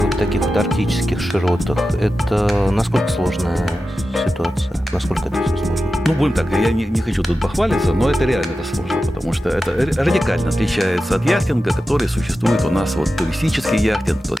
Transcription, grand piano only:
0.00 F3 D#4 G4 G#4
0.41 A#3 G#4 C5 G5
1.76 A#3 G#4 C5 D5
2.94 C4 A#4 D5 D#5
4.14 C4 A#4 D5 D#5
5.32 F3 D#4 G4 G#4
6.52 F3 D#4 G4 G#4
7.69 F3 D#4 G4 G#4
8.89 F3 D#4 G4 G#4
10.07 A#3 G#4 C5 D5
11.27 A#3 G#4 C5 D5
12.45 C4 A#4 D5 D#5
13.64 C4 A#4 D5 D#5

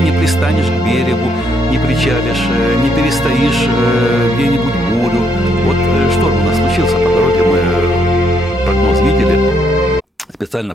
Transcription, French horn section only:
Already playing: C4
0.53 F4
1.42 D#4
2.31 C#4
3.20 A#3
4.71 C#4
4.98 F4
6.78 A4
7.68 F4
8.59 G4
9.48 A4

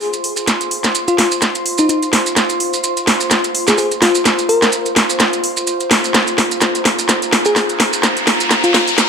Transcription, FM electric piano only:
0.00 G#4
1.08 F4
1.18 F4
1.79 D#4
1.89 D#4
3.68 G#4
3.78 G#4
4.02 F4
4.49 A#4
7.46 G#4
7.56 G#4
8.64 F4
8.74 F4

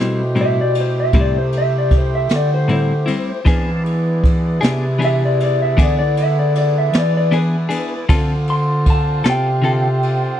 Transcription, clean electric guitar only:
Already playing: E4
0.00 G3 C4
0.35 A2 G3 C4 E4
1.14 A2 G3 C4 E4
2.68 A2 G3 C4 E4
3.06 G3 C4 E4
3.45 E3 B3 D4 G#4
4.61 B3 D4 G#4
4.99 E3 B3 D4 G#4
5.77 E3 B3 D4 G#4
7.31 E3 B3 D4 G#4
7.69 B3 D4 G#4
8.09 D3 C4 F4 A4
9.24 C4 F4 A4
9.62 D3 C4 F4 A4

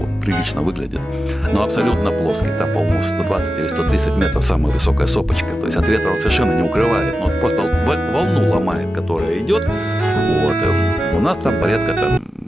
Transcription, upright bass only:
Already playing: G#1
0.95 C#2
1.42 D#2
1.92 E2
2.41 G#2
2.88 F#2
3.37 E2
3.86 C#2
4.33 B1
4.82 C#2
4.98 B1
5.14 G#1
5.30 E2
5.78 D#2
6.27 D2
6.75 C#2
7.09 muted upright bass stroke
7.25 D#2
7.72 E2
8.20 G#2
8.54 muted upright bass stroke
8.70 F#2
9.17 E2
9.67 G#2
10.14 A2
10.64 F#2
10.96 muted upright bass stroke
11.11 E2
11.60 A1
12.09 B1

